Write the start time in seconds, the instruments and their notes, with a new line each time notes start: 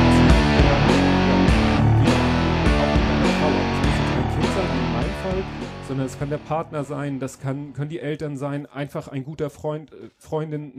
Already playing: picked electric bass E1, distorted electric guitar E2 B2 E3, tonewheel organ E4 B4 E5
0.26 picked electric bass D2, distorted electric guitar D3 A3 D4, tonewheel organ D4 F#4 A4 F#5, kick, open hi-hat
0.57 picked electric bass D1, distorted electric guitar D2 A2 D3, kick
0.86 picked electric bass F#1, distorted electric guitar F#2 C#3 F#3, tonewheel organ F#4 C#5 F#5, snare, open hi-hat
1.46 picked electric bass D1, distorted electric guitar D2 A2 D3, tonewheel organ D4 F#4 A4 F#5, kick, open hi-hat
1.75 picked electric bass D1, distorted electric guitar D2 A2
2.05 picked electric bass E1, distorted electric guitar E2 B2 E3, tonewheel organ E4 B4 E5, snare, open hi-hat
2.63 picked electric bass D2, distorted electric guitar D3 A3 D4, tonewheel organ D4 F#4 A4 F#5, kick, open hi-hat
2.94 picked electric bass D1, distorted electric guitar D2 A2 D3, kick
3.21 picked electric bass F#1, distorted electric guitar F#2, tonewheel organ F#4 C#5 F#5, snare, open hi-hat
3.25 distorted electric guitar C#3 F#3
3.81 picked electric bass D1, distorted electric guitar D2 A2 D3, tonewheel organ D4 F#4 A4 F#5, kick, crash
4.12 picked electric bass D1, distorted electric guitar D2 A2
4.40 picked electric bass E1, distorted electric guitar E2 B2 E3, tonewheel organ E5, snare, open hi-hat
4.45 tonewheel organ E4 B4
4.99 picked electric bass D2, distorted electric guitar D3 A3 D4, tonewheel organ D4 F#4 A4 F#5, kick, open hi-hat
5.30 picked electric bass D1, distorted electric guitar D2 A2 D3, kick
5.58 picked electric bass F#1, distorted electric guitar F#2 C#3 F#3, tonewheel organ F#4 C#5 F#5, snare, open hi-hat
6.16 picked electric bass D1, tonewheel organ D4 F#4 A4 F#5, kick, open hi-hat
6.20 distorted electric guitar D2 A2 D3
6.49 picked electric bass D1, distorted electric guitar D2 A2
6.77 picked electric bass E1, distorted electric guitar E2 B2 E3, tonewheel organ E4 B4 E5, snare, open hi-hat
7.37 picked electric bass G1, distorted electric guitar G2 D3 G3, tonewheel organ D4 G4 D5, high tom
7.68 mid tom
7.83 mid tom
7.98 snare
8.26 picked electric bass D1, distorted electric guitar D2 A2 D3, floor tom
8.44 snare